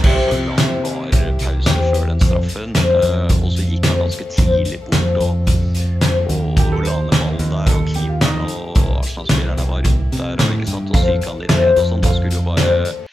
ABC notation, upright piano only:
X:1
M:4/4
L:1/16
Q:1/4=110
K:F
V:1 name="Upright piano"
z16 | z16 | z16 | G A [=Bc]6 A2 G F _E2 z2 |
z16 | z16 |]